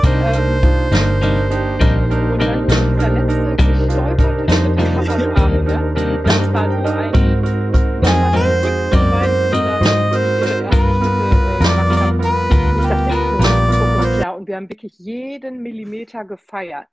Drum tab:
HH |xxxxxxxxxxxx|xxxxxxxxxxxx|xxxxxxxxxxxx|xxxxxxxxxxxx|
SD |---o-----o--|---o-----o--|---o-----o-o|---o-----o--|
BD |o-o---o-----|o-o---o-----|o-o---o-----|o-o---o-----|